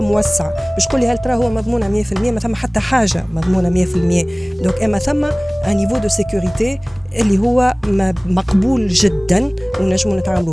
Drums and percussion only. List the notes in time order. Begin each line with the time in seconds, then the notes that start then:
0.25 cajon bass
0.58 cajon bass
0.77 cajon slap
0.90 cajon slap
1.20 cajon slap
1.42 cajon bass
1.53 cajon slap
1.82 cajon bass
2.16 cajon slap
2.47 cajon slap
2.78 cajon bass
3.11 cajon bass
3.30 cajon slap
3.42 cajon slap
3.72 cajon slap
3.94 cajon bass
4.05 cajon slap
4.36 cajon slap
4.69 cajon slap
5.00 cajon slap
5.31 cajon bass
5.63 cajon bass
5.83 cajon slap
5.95 cajon slap
6.46 cajon bass
6.55 cajon bass
6.87 cajon bass
7.21 cajon slap
7.42 cajon slap
7.52 cajon slap
7.83 cajon bass
8.16 cajon bass
8.36 cajon slap
8.48 cajon slap
8.78 cajon slap
9.00 cajon bass
9.11 cajon slap
9.42 cajon slap
9.74 cajon slap
10.05 cajon slap
10.36 cajon bass